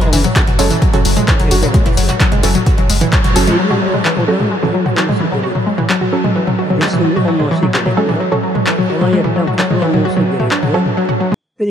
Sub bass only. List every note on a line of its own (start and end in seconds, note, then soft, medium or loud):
0.01 0.12 F#1 medium
0.13 0.24 F#1 loud
0.47 0.58 F#1 medium
0.59 0.70 F#1 loud
0.93 1.04 F#1 medium
1.05 1.16 F#1 loud
1.40 1.50 F#1 medium
1.51 1.62 F#1 loud
1.86 1.96 F#1 medium
1.97 2.08 F#1 loud
2.32 2.43 F#1 medium
2.43 2.55 F#1 loud
2.78 2.89 F#1 medium
2.90 3.01 F#1 loud
3.24 3.35 F#1 medium
3.36 3.47 F#1 loud